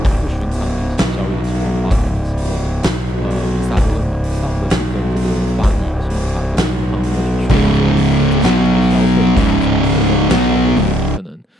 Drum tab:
HH |oooooooo|oooooooo|oooooooo|
SD |--o---o-|--o---o-|--o---o-|
BD |o---o---|o---o---|o---o---|